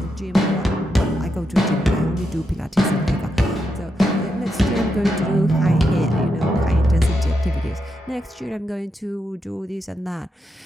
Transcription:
0.35 snare, open hi-hat
0.65 kick
0.95 kick, open hi-hat
1.56 snare, open hi-hat
1.86 kick
2.17 open hi-hat
2.77 snare, open hi-hat
3.08 kick
3.38 kick, open hi-hat
3.55 snare
4.00 snare, open hi-hat
4.45 snare
4.60 kick, snare
4.75 snare
5.04 snare
5.20 high tom
5.50 high tom
5.66 mid tom
5.81 kick
5.95 mid tom
6.11 mid tom
6.41 mid tom
6.56 floor tom
6.70 floor tom
6.85 floor tom
7.01 kick, crash

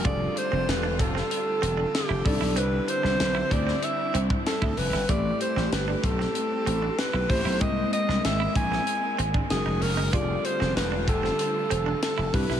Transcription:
0.04 F1 D3 G3 A3 C4 D4 F4 A4 D5, kick, closed hi-hat
0.36 C5, muted clean electric guitar stroke, closed hi-hat
0.52 F1 C4
0.68 E1 B4, snare, closed hi-hat
0.83 D4
0.99 F1 A4, muted clean electric guitar stroke, kick, closed hi-hat
1.15 C4, snare
1.31 muted clean electric guitar stroke, closed hi-hat
1.62 E1 C4, closed hi-hat
1.77 D4
1.95 G4, snare, closed hi-hat
2.09 F1 E4
2.25 C2 G3 C4 D4 D#4 E4 A4 D5, muted clean electric guitar stroke, kick, open hi-hat
2.33 E4
2.41 B1 E4, snare
2.56 C2 C4 B4, closed hi-hat
2.88 C5, muted clean electric guitar stroke, closed hi-hat
3.03 C2 D4, snare
3.20 B1, snare, closed hi-hat
3.35 E4
3.51 D2 D5, muted clean electric guitar stroke, kick, closed hi-hat
3.67 C4, snare
3.83 E5, muted clean electric guitar stroke, closed hi-hat
4.14 C2 C4, closed hi-hat
4.30 D4, kick
4.46 A4, snare, closed hi-hat
4.62 D2 E4, kick
4.77 F1 B4, muted clean electric guitar stroke, open hi-hat
4.93 G1 E4, snare
5.09 A1 G3 A3 C4 E4 G4 A4 D5, kick, closed hi-hat
5.40 C5, muted clean electric guitar stroke, closed hi-hat
5.56 A1 C4, snare
5.72 G1 B4, snare, closed hi-hat
5.88 D4
6.03 B1 A4, muted clean electric guitar stroke, kick, closed hi-hat
6.19 C4, snare
6.35 muted clean electric guitar stroke, closed hi-hat
6.66 A1 C4, closed hi-hat
6.82 D4
6.99 B4, snare, closed hi-hat
7.13 B1 E4
7.29 A1 A3 C4 E4 G4 C5, muted clean electric guitar stroke, kick, open hi-hat
7.45 B1 E4, snare
7.60 C2 G#3 A#3 C4 E4 A#4 D#5, kick, closed hi-hat
7.93 D#5, muted clean electric guitar stroke, closed hi-hat
8.09 C2 D4, snare
8.25 G#1 E5, snare, closed hi-hat
8.40 E4
8.55 A#1 G#5, muted clean electric guitar stroke, kick, closed hi-hat
8.72 C4, snare
8.87 muted clean electric guitar stroke, closed hi-hat
9.18 G#1 C4, closed hi-hat
9.34 D4, kick
9.50 F#1 D#3 G#3 C#4 D#4 F#4 G#4 A#4, snare, closed hi-hat
9.66 F1 D#4
9.81 F1 A#4, muted clean electric guitar stroke, open hi-hat
9.97 F#1 D#4
10.12 F1 D3 G3 A3 C4 D4 F4 G#4 D5, kick, closed hi-hat
10.21 A4
10.45 C5, muted clean electric guitar stroke, closed hi-hat
10.60 F1 C4, snare
10.76 E1 B4, snare, closed hi-hat
10.92 D4
11.08 F1 A4, muted clean electric guitar stroke, kick, closed hi-hat
11.23 C4, snare
11.39 muted clean electric guitar stroke, closed hi-hat
11.70 E1 C4, closed hi-hat
11.86 D4
12.03 A4, snare, closed hi-hat
12.18 F1 E4
12.33 C2 D3 G3 C4 D4 E4 B4, muted clean electric guitar stroke, kick, open hi-hat
12.49 B1 E4, snare

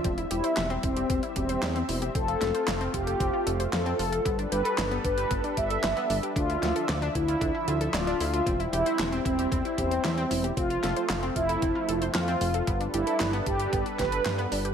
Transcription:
Already playing: F4 E5
0.04 E1 G3 C4, kick, closed hi-hat
0.18 E4, closed hi-hat
0.31 E1 E4 G4, closed hi-hat
0.44 C5, closed hi-hat
0.57 E1 E5, snare, clap, closed hi-hat
0.70 C4, closed hi-hat
0.83 E1 C4 E4, kick, closed hi-hat
0.97 G4, closed hi-hat
1.10 E1 C4, kick, closed hi-hat
1.23 E4, closed hi-hat
1.36 E1 C4 G4, kick, closed hi-hat
1.49 C5, closed hi-hat
1.62 E2 E5, snare, clap, closed hi-hat
1.76 C4, closed hi-hat
1.89 E1 E4, open hi-hat
2.02 G4, closed hi-hat
2.15 F1 A3 C4 F4 A4, kick, closed hi-hat
2.28 F4, closed hi-hat
2.41 F1 A4, snare, closed hi-hat
2.54 C5, closed hi-hat
2.67 F1 F5, snare, clap, closed hi-hat
2.81 C4, closed hi-hat
2.94 F1 F4 G4, kick, closed hi-hat
3.07 A4, closed hi-hat
3.20 F1 C4, kick, closed hi-hat
3.33 F4
3.46 F1 A4, closed hi-hat
3.60 C5, closed hi-hat
3.73 F2 A4 F5, snare, clap, closed hi-hat
3.86 C4, closed hi-hat
3.99 F1 F4, open hi-hat
4.12 A4, closed hi-hat
4.25 G1 G3 B3 D4 A4 B4, kick, closed hi-hat
4.39 D4, closed hi-hat
4.52 G1 G4 B4, closed hi-hat
4.65 A4, closed hi-hat
4.78 G1 B4, snare, clap, closed hi-hat
4.91 B3, closed hi-hat
5.04 G1 D4 B4, kick, closed hi-hat
5.18 G4, closed hi-hat
5.31 G1 B3, kick, closed hi-hat
5.44 D4, closed hi-hat
5.57 G1 G4 E5, kick, closed hi-hat
5.70 A4, closed hi-hat
5.83 G1 B4, snare, clap, closed hi-hat
5.97 B3, closed hi-hat
6.10 G1 D4, open hi-hat
6.23 G4, closed hi-hat
6.36 D2 D3 F3 D4 F4 E5, kick, closed hi-hat
6.49 E4, closed hi-hat
6.62 D2 F4, snare, closed hi-hat
6.76 A4, closed hi-hat
6.89 D2 D5, snare, clap, closed hi-hat
7.02 D4, closed hi-hat
7.15 D2 E4, kick, closed hi-hat
7.28 F4, closed hi-hat
7.41 D2 D4, kick, closed hi-hat
7.55 E4
7.67 D2 F4, closed hi-hat
7.81 A4, closed hi-hat
7.94 D1 F4 D5, snare, clap, closed hi-hat
8.07 D4, closed hi-hat
8.20 D2 E4, open hi-hat
8.33 F4, closed hi-hat
8.46 E1 G3 C4 E4, kick, closed hi-hat
8.60 E4, closed hi-hat
8.73 E1 E4 G4, closed hi-hat
8.86 C5, closed hi-hat
8.99 E1 E5, snare, clap, closed hi-hat
9.12 C4, closed hi-hat
9.25 E1 C4 E4, kick, closed hi-hat
9.39 G4, closed hi-hat
9.52 E1 C4, kick, closed hi-hat
9.65 E4, closed hi-hat
9.78 E1 C4 G4, kick, closed hi-hat
9.91 C5, closed hi-hat
10.04 E2 E5, snare, clap, closed hi-hat
10.18 C4, closed hi-hat
10.31 E1 E4, open hi-hat
10.44 G4, closed hi-hat
10.57 F1 F3 A3 C4 F4, kick, closed hi-hat
10.70 F4, closed hi-hat
10.83 F1 A4, snare, closed hi-hat
10.96 C5, closed hi-hat
11.10 F1 F5, snare, clap, closed hi-hat
11.23 C4, closed hi-hat
11.36 F1 E4 F4, kick, closed hi-hat
11.49 A4, closed hi-hat
11.62 F1 C4, kick, closed hi-hat
11.75 F4
11.88 F1 A4, closed hi-hat
12.02 C5, closed hi-hat
12.15 F2 F4 F5, snare, clap, closed hi-hat
12.28 C4, closed hi-hat
12.41 F1 F4, open hi-hat
12.54 A4, closed hi-hat
12.67 G1 G3 B3 D4 A4 B4, kick, closed hi-hat
12.81 D4, closed hi-hat
12.94 G1 E4 G4, closed hi-hat
13.07 A4, closed hi-hat
13.20 G1 B4, snare, clap, closed hi-hat
13.33 B3, closed hi-hat
13.46 G1 D4 G4, kick, closed hi-hat
13.60 G4, closed hi-hat
13.73 G1 B3, kick, closed hi-hat
13.86 D4, closed hi-hat
13.99 G1 G4 B4, kick, snare, closed hi-hat
14.12 A4, closed hi-hat
14.25 G2 B4, snare, clap, closed hi-hat
14.38 B3, closed hi-hat
14.52 G1 D4, open hi-hat
14.65 G4, closed hi-hat

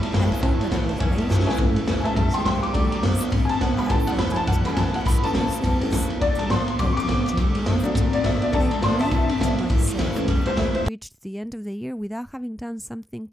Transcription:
Already playing: E2 A2 G3 A5
0.01 C#5 E5 A5, muted upright bass stroke, ride
0.12 F#2 A2 E3 F#3 A3 C#4 E4 C#5 E5 A5, snare, ride
0.29 E4 C#5 E5 G#5, muted upright bass stroke, snare, ride
0.41 A1 A2 E3 C#5 E5 A5, kick, ride
0.58 C#5 E5 A5, muted upright bass stroke, ride
0.70 C#2 A2 E3 F#3 A3 C#4 E4 C#5 E5 F#5, kick, snare, ride
0.88 C#4 E4 C#5 E5 A5, muted upright bass stroke, ride
0.99 E2 A2 G3 C#5 E5 G#5, kick, ride
1.17 C#5 E5 A5, muted upright bass stroke, ride
1.28 F#2 A2 E3 F#3 A3 C#4 E4 C#5 E5 A5, snare
1.39 snare
1.45 C#4 E4 C#5 E5 G#5, muted upright bass stroke, snare
1.57 A1 A2 E3 A3 C#4, kick, ride
1.76 muted upright bass stroke, ride
1.86 E2 A2 E3 F#3 A3 C#4 E4, snare, ride
2.00 E3 A3 C#4 E5 G#5
2.05 C#4 E4 A5, muted upright bass stroke, ride
2.15 F#2 A2 B2 G3 E5 A5, kick, ride
2.33 G5 C6, ride
2.44 C#2 A2 C#3 F#3 G5 C6, kick, snare, ride
2.63 D6, ride
2.72 D2 D3 F#3 A3 D4, kick, ride
2.92 muted upright bass stroke, ride
3.02 F#2 D3 A3 B3 D4 F#4, snare, ride
3.20 D4 F#4, muted upright bass stroke, snare, ride
3.32 A2 C#3 D3 C4, kick, ride
3.45 G#5
3.49 A5, muted upright bass stroke, ride
3.61 B1 B2 B3 F#5, kick, snare, ride
3.78 B5, muted upright bass stroke, ride
3.87 A1 A2 E3 A3 C#4 G#5, kick, ride
3.91 A5
4.07 F#5, ride
4.18 E2 A2 E3 F#3 A3 C#4 E4 B5, snare, ride
4.32 G#5, muted upright bass stroke
4.36 C#4 E4 A5, ride
4.47 E2 F#2 A2 G3 F#5, kick, ride
4.65 E3 A3 C#4 B5, ride
4.73 F#2 A2 E3 F#3 A3 G#5, kick, snare, ride
4.78 C#4 E4 A5
4.94 C#4 E4 F#5, muted upright bass stroke, ride
5.05 A1 A2 E3 B5, kick, ride
5.22 E3 A3 C#4 A5, muted upright bass stroke, ride
5.34 C#2 A2 E3 F#3 A3 C#4 E4, snare, ride
5.52 C#4 E4, muted upright bass stroke, ride
5.63 E2 A2 B2 G3, kick, ride
5.80 E3 A3 C#4, muted upright bass stroke, ride
5.92 E2 A2 C#3 F#3, kick, snare, ride
6.10 muted upright bass stroke, ride
6.20 D2 D3 F#3 A3 D4 D5, kick, ride
6.39 A5, muted upright bass stroke, ride
6.50 A2 D3 A3 B3 D4 F#4 C6, snare, ride
6.67 D4 F#4, muted upright bass stroke, ride
6.79 A2 B2 D3 C4 D6, kick, ride
6.93 C#6
6.97 D6, muted upright bass stroke, ride
7.07 B2 D3 A3 B3 D4 F#4, kick, snare, ride
7.26 D4 F#4, muted upright bass stroke, ride
7.36 D2 D3 A3, kick, ride
7.55 muted upright bass stroke, ride
7.66 F#2 D3 A3 B3 D4 F#4, snare, ride
7.83 F#3 A3 D4 F#4, muted upright bass stroke, ride
7.94 A2 D3 C4, kick, ride
8.13 D5, muted upright bass stroke, ride
8.23 B2 D3 A3 B3 D4 F#4 E5, kick, snare, ride
8.41 D4 F#4 D5, muted upright bass stroke, ride
8.52 D2 D3 F#3 A3 D4 A5, kick, ride
8.71 ride
8.81 A2 D3 A3 B3 D4 F#4 C6, snare, ride
9.00 D4 F#4 E5 A5, muted upright bass stroke, snare, ride
9.11 A2 B2 D3 C4, kick, ride
9.29 muted upright bass stroke, ride
9.39 B2 D3 A3 B3 D4 F#4, kick, snare, ride
9.58 D4 F#4, muted upright bass stroke, ride
9.69 A1 A2 E3, kick, ride
9.87 muted upright bass stroke, ride
9.97 C#2 A2 E3 F#3 A3 C#4 E4, snare, ride
10.15 E3 A3 C#4 E4, muted upright bass stroke, ride
10.27 E2 A2 G3, kick, ride
10.45 C5, muted upright bass stroke, ride
10.56 D2 A2 E3 F#3 A3 C#4 E4 E5, kick, snare, ride
10.73 C#4 E4 C5, muted upright bass stroke, ride
10.85 E2

